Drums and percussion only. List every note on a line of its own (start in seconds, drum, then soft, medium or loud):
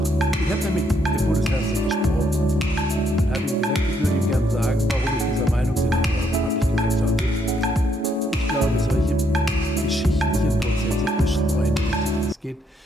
0.05 cabasa medium
0.21 cabasa soft
0.21 low woodblock medium
0.33 finger snap loud
0.33 kick loud
0.33 cabasa soft
0.50 cabasa soft
0.61 cabasa medium
0.78 cabasa soft
0.90 kick loud
0.90 cabasa soft
1.05 cabasa soft
1.05 low woodblock medium
1.18 cabasa medium
1.35 cabasa soft
1.46 finger snap loud
1.46 kick loud
1.46 cabasa soft
1.63 cabasa soft
1.75 cabasa medium
1.91 cabasa soft
1.91 low woodblock medium
2.04 kick loud
2.04 cabasa soft
2.21 cabasa soft
2.33 cabasa medium
2.49 cabasa soft
2.61 finger snap loud
2.61 kick loud
2.61 cabasa soft
2.77 cabasa soft
2.77 low woodblock medium
2.90 cabasa medium
3.06 cabasa soft
3.18 kick loud
3.18 cabasa soft
3.35 finger snap soft
3.35 cabasa soft
3.48 cabasa medium
3.63 cabasa soft
3.63 low woodblock medium
3.75 finger snap loud
3.75 kick loud
3.75 cabasa soft
3.93 cabasa soft
4.05 cabasa medium
4.21 cabasa soft
4.33 kick loud
4.33 cabasa soft
4.50 cabasa soft
4.63 cabasa medium
4.80 cabasa soft
4.90 finger snap medium
4.90 kick loud
4.90 cabasa soft
5.07 cabasa soft
5.07 low woodblock medium
5.20 cabasa medium
5.36 cabasa soft
5.47 kick loud
5.47 cabasa soft
5.64 cabasa soft
5.77 cabasa medium
5.92 cabasa soft
5.92 low woodblock medium
6.04 finger snap loud
6.04 kick loud
6.04 cabasa soft
6.22 cabasa soft
6.34 cabasa medium
6.50 cabasa soft
6.62 kick loud
6.62 cabasa soft
6.78 cabasa soft
6.78 low woodblock medium
6.90 cabasa medium
7.07 cabasa soft
7.19 finger snap medium
7.19 kick loud
7.19 cabasa soft
7.36 cabasa soft
7.48 cabasa medium
7.63 cabasa soft
7.63 low woodblock medium
7.76 kick medium
7.76 cabasa soft
7.93 cabasa soft
8.05 cabasa medium
8.21 cabasa soft
8.33 finger snap medium
8.33 kick loud
8.33 cabasa soft
8.49 cabasa soft
8.49 low woodblock medium
8.62 cabasa medium
8.78 cabasa soft
8.90 kick loud
8.90 cabasa soft
9.07 cabasa soft
9.19 cabasa medium
9.35 cabasa soft
9.35 low woodblock medium
9.47 finger snap loud
9.47 kick medium
9.47 cabasa soft
9.65 cabasa soft
9.77 cabasa medium
9.93 cabasa soft
10.05 kick medium
10.05 cabasa soft
10.21 cabasa soft
10.21 low woodblock medium
10.34 cabasa medium
10.50 cabasa soft
10.62 finger snap loud
10.62 kick loud
10.62 cabasa soft
10.79 cabasa soft
10.91 cabasa medium
11.07 cabasa soft
11.07 low woodblock medium
11.19 kick loud
11.19 cabasa soft
11.37 cabasa soft
11.49 cabasa medium
11.65 cabasa soft
11.76 finger snap loud
11.76 kick loud
11.76 cabasa soft
11.93 cabasa soft
11.93 low woodblock medium
12.06 cabasa medium
12.23 cabasa soft